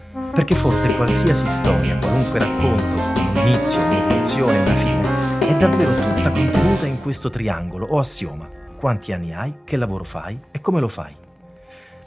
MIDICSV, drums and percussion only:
0, 0, Header, 1, 2, 480
1, 0, Start_track
1, 0, Key_signature, -4, "minor"
1, 0, Tempo, 376884
1, 655, Time_signature, 4, 2, 24, 8
1, 11749, End_track
2, 0, Start_track
2, 0, Title_t, "Drums"
2, 653, Note_on_c, 9, 70, 70
2, 653, Note_on_c, 9, 74, 66
2, 654, Note_on_c, 9, 63, 31
2, 657, Note_on_c, 9, 60, 67
2, 780, Note_off_c, 9, 74, 0
2, 781, Note_off_c, 9, 63, 0
2, 781, Note_off_c, 9, 70, 0
2, 784, Note_off_c, 9, 60, 0
2, 894, Note_on_c, 9, 70, 31
2, 895, Note_on_c, 9, 63, 35
2, 1021, Note_off_c, 9, 70, 0
2, 1022, Note_off_c, 9, 63, 0
2, 1133, Note_on_c, 9, 63, 65
2, 1134, Note_on_c, 9, 70, 61
2, 1135, Note_on_c, 9, 60, 60
2, 1140, Note_on_c, 9, 73, 73
2, 1260, Note_off_c, 9, 63, 0
2, 1262, Note_off_c, 9, 70, 0
2, 1263, Note_off_c, 9, 60, 0
2, 1268, Note_off_c, 9, 73, 0
2, 1373, Note_on_c, 9, 63, 82
2, 1377, Note_on_c, 9, 73, 68
2, 1381, Note_on_c, 9, 70, 26
2, 1501, Note_off_c, 9, 63, 0
2, 1505, Note_off_c, 9, 73, 0
2, 1509, Note_off_c, 9, 70, 0
2, 1613, Note_on_c, 9, 63, 38
2, 1615, Note_on_c, 9, 60, 63
2, 1616, Note_on_c, 9, 74, 68
2, 1617, Note_on_c, 9, 70, 63
2, 1741, Note_off_c, 9, 63, 0
2, 1743, Note_off_c, 9, 60, 0
2, 1743, Note_off_c, 9, 74, 0
2, 1745, Note_off_c, 9, 70, 0
2, 1858, Note_on_c, 9, 63, 32
2, 1858, Note_on_c, 9, 70, 31
2, 1985, Note_off_c, 9, 63, 0
2, 1985, Note_off_c, 9, 70, 0
2, 2088, Note_on_c, 9, 63, 74
2, 2096, Note_on_c, 9, 60, 72
2, 2096, Note_on_c, 9, 61, 82
2, 2098, Note_on_c, 9, 70, 66
2, 2101, Note_on_c, 9, 73, 67
2, 2216, Note_off_c, 9, 63, 0
2, 2224, Note_off_c, 9, 60, 0
2, 2224, Note_off_c, 9, 61, 0
2, 2225, Note_off_c, 9, 70, 0
2, 2228, Note_off_c, 9, 73, 0
2, 2335, Note_on_c, 9, 70, 28
2, 2336, Note_on_c, 9, 63, 33
2, 2340, Note_on_c, 9, 73, 75
2, 2463, Note_off_c, 9, 63, 0
2, 2463, Note_off_c, 9, 70, 0
2, 2468, Note_off_c, 9, 73, 0
2, 2574, Note_on_c, 9, 70, 73
2, 2578, Note_on_c, 9, 60, 62
2, 2581, Note_on_c, 9, 63, 33
2, 2586, Note_on_c, 9, 74, 70
2, 2701, Note_off_c, 9, 70, 0
2, 2706, Note_off_c, 9, 60, 0
2, 2708, Note_off_c, 9, 63, 0
2, 2713, Note_off_c, 9, 74, 0
2, 2816, Note_on_c, 9, 70, 27
2, 2823, Note_on_c, 9, 63, 34
2, 2826, Note_on_c, 9, 60, 33
2, 2943, Note_off_c, 9, 70, 0
2, 2950, Note_off_c, 9, 63, 0
2, 2953, Note_off_c, 9, 60, 0
2, 3058, Note_on_c, 9, 70, 66
2, 3063, Note_on_c, 9, 60, 64
2, 3065, Note_on_c, 9, 63, 99
2, 3067, Note_on_c, 9, 73, 78
2, 3185, Note_off_c, 9, 70, 0
2, 3190, Note_off_c, 9, 60, 0
2, 3192, Note_off_c, 9, 63, 0
2, 3194, Note_off_c, 9, 73, 0
2, 3298, Note_on_c, 9, 70, 28
2, 3306, Note_on_c, 9, 63, 35
2, 3307, Note_on_c, 9, 60, 33
2, 3312, Note_on_c, 9, 73, 69
2, 3425, Note_off_c, 9, 70, 0
2, 3434, Note_off_c, 9, 63, 0
2, 3435, Note_off_c, 9, 60, 0
2, 3440, Note_off_c, 9, 73, 0
2, 3543, Note_on_c, 9, 70, 70
2, 3545, Note_on_c, 9, 60, 67
2, 3547, Note_on_c, 9, 63, 35
2, 3551, Note_on_c, 9, 74, 65
2, 3671, Note_off_c, 9, 70, 0
2, 3672, Note_off_c, 9, 60, 0
2, 3674, Note_off_c, 9, 63, 0
2, 3678, Note_off_c, 9, 74, 0
2, 3784, Note_on_c, 9, 70, 29
2, 3786, Note_on_c, 9, 63, 36
2, 3787, Note_on_c, 9, 60, 33
2, 3911, Note_off_c, 9, 70, 0
2, 3913, Note_off_c, 9, 63, 0
2, 3914, Note_off_c, 9, 60, 0
2, 4022, Note_on_c, 9, 70, 72
2, 4025, Note_on_c, 9, 60, 70
2, 4025, Note_on_c, 9, 61, 74
2, 4025, Note_on_c, 9, 63, 85
2, 4033, Note_on_c, 9, 73, 69
2, 4150, Note_off_c, 9, 70, 0
2, 4152, Note_off_c, 9, 60, 0
2, 4152, Note_off_c, 9, 61, 0
2, 4152, Note_off_c, 9, 63, 0
2, 4161, Note_off_c, 9, 73, 0
2, 4263, Note_on_c, 9, 70, 31
2, 4269, Note_on_c, 9, 63, 75
2, 4272, Note_on_c, 9, 73, 71
2, 4390, Note_off_c, 9, 70, 0
2, 4397, Note_off_c, 9, 63, 0
2, 4399, Note_off_c, 9, 73, 0
2, 4506, Note_on_c, 9, 70, 72
2, 4506, Note_on_c, 9, 74, 68
2, 4507, Note_on_c, 9, 60, 71
2, 4508, Note_on_c, 9, 63, 36
2, 4633, Note_off_c, 9, 70, 0
2, 4633, Note_off_c, 9, 74, 0
2, 4634, Note_off_c, 9, 60, 0
2, 4635, Note_off_c, 9, 63, 0
2, 4744, Note_on_c, 9, 70, 29
2, 4745, Note_on_c, 9, 63, 30
2, 4872, Note_off_c, 9, 70, 0
2, 4873, Note_off_c, 9, 63, 0
2, 4983, Note_on_c, 9, 70, 62
2, 4985, Note_on_c, 9, 60, 52
2, 4985, Note_on_c, 9, 73, 77
2, 4986, Note_on_c, 9, 63, 66
2, 5111, Note_off_c, 9, 70, 0
2, 5112, Note_off_c, 9, 60, 0
2, 5112, Note_off_c, 9, 73, 0
2, 5113, Note_off_c, 9, 63, 0
2, 5221, Note_on_c, 9, 73, 70
2, 5226, Note_on_c, 9, 63, 101
2, 5227, Note_on_c, 9, 70, 28
2, 5348, Note_off_c, 9, 73, 0
2, 5353, Note_off_c, 9, 63, 0
2, 5354, Note_off_c, 9, 70, 0
2, 5461, Note_on_c, 9, 74, 65
2, 5462, Note_on_c, 9, 60, 64
2, 5468, Note_on_c, 9, 63, 37
2, 5471, Note_on_c, 9, 70, 61
2, 5589, Note_off_c, 9, 60, 0
2, 5589, Note_off_c, 9, 74, 0
2, 5596, Note_off_c, 9, 63, 0
2, 5598, Note_off_c, 9, 70, 0
2, 5702, Note_on_c, 9, 63, 31
2, 5711, Note_on_c, 9, 70, 29
2, 5830, Note_off_c, 9, 63, 0
2, 5838, Note_off_c, 9, 70, 0
2, 5940, Note_on_c, 9, 60, 76
2, 5940, Note_on_c, 9, 61, 81
2, 5942, Note_on_c, 9, 63, 76
2, 5942, Note_on_c, 9, 73, 70
2, 5947, Note_on_c, 9, 70, 72
2, 6068, Note_off_c, 9, 60, 0
2, 6068, Note_off_c, 9, 61, 0
2, 6069, Note_off_c, 9, 73, 0
2, 6070, Note_off_c, 9, 63, 0
2, 6074, Note_off_c, 9, 70, 0
2, 6180, Note_on_c, 9, 73, 76
2, 6181, Note_on_c, 9, 63, 35
2, 6185, Note_on_c, 9, 70, 33
2, 6308, Note_off_c, 9, 63, 0
2, 6308, Note_off_c, 9, 73, 0
2, 6313, Note_off_c, 9, 70, 0
2, 6416, Note_on_c, 9, 74, 65
2, 6418, Note_on_c, 9, 60, 71
2, 6418, Note_on_c, 9, 63, 32
2, 6424, Note_on_c, 9, 70, 67
2, 6543, Note_off_c, 9, 74, 0
2, 6546, Note_off_c, 9, 60, 0
2, 6546, Note_off_c, 9, 63, 0
2, 6551, Note_off_c, 9, 70, 0
2, 6658, Note_on_c, 9, 60, 29
2, 6659, Note_on_c, 9, 63, 36
2, 6664, Note_on_c, 9, 70, 29
2, 6785, Note_off_c, 9, 60, 0
2, 6787, Note_off_c, 9, 63, 0
2, 6791, Note_off_c, 9, 70, 0
2, 6896, Note_on_c, 9, 73, 76
2, 6897, Note_on_c, 9, 60, 61
2, 6900, Note_on_c, 9, 63, 99
2, 6906, Note_on_c, 9, 70, 68
2, 7023, Note_off_c, 9, 73, 0
2, 7024, Note_off_c, 9, 60, 0
2, 7028, Note_off_c, 9, 63, 0
2, 7034, Note_off_c, 9, 70, 0
2, 7131, Note_on_c, 9, 73, 65
2, 7138, Note_on_c, 9, 60, 69
2, 7141, Note_on_c, 9, 63, 36
2, 7142, Note_on_c, 9, 70, 27
2, 7258, Note_off_c, 9, 73, 0
2, 7265, Note_off_c, 9, 60, 0
2, 7268, Note_off_c, 9, 63, 0
2, 7269, Note_off_c, 9, 70, 0
2, 7296, Note_on_c, 9, 60, 90
2, 7373, Note_on_c, 9, 74, 61
2, 7381, Note_on_c, 9, 70, 66
2, 7424, Note_off_c, 9, 60, 0
2, 7453, Note_on_c, 9, 61, 87
2, 7500, Note_off_c, 9, 74, 0
2, 7508, Note_off_c, 9, 70, 0
2, 7580, Note_off_c, 9, 61, 0
2, 7612, Note_on_c, 9, 61, 82
2, 7612, Note_on_c, 9, 63, 35
2, 7626, Note_on_c, 9, 70, 29
2, 7740, Note_off_c, 9, 61, 0
2, 7740, Note_off_c, 9, 63, 0
2, 7753, Note_off_c, 9, 70, 0
2, 7778, Note_on_c, 9, 61, 107
2, 7849, Note_on_c, 9, 63, 79
2, 7853, Note_on_c, 9, 73, 66
2, 7864, Note_on_c, 9, 70, 69
2, 7905, Note_off_c, 9, 61, 0
2, 7976, Note_off_c, 9, 63, 0
2, 7980, Note_off_c, 9, 73, 0
2, 7991, Note_off_c, 9, 70, 0
2, 8089, Note_on_c, 9, 63, 72
2, 8090, Note_on_c, 9, 73, 73
2, 8098, Note_on_c, 9, 61, 83
2, 8105, Note_on_c, 9, 70, 32
2, 8216, Note_off_c, 9, 63, 0
2, 8218, Note_off_c, 9, 73, 0
2, 8225, Note_off_c, 9, 61, 0
2, 8232, Note_off_c, 9, 70, 0
2, 8254, Note_on_c, 9, 61, 82
2, 8329, Note_on_c, 9, 64, 99
2, 8332, Note_on_c, 9, 74, 86
2, 8335, Note_off_c, 9, 61, 0
2, 8335, Note_on_c, 9, 61, 91
2, 8338, Note_on_c, 9, 70, 94
2, 8456, Note_off_c, 9, 64, 0
2, 8460, Note_off_c, 9, 74, 0
2, 8462, Note_off_c, 9, 61, 0
2, 8465, Note_off_c, 9, 70, 0
2, 11749, End_track
0, 0, End_of_file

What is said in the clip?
Perché forse qualsiasi storia, qualunque racconto con un inizio, un'evoluzione una fine, è davvero tutta contenuta in questo triangolo o assioma. Quanti anni hai, che lavoro fai e come lo fai.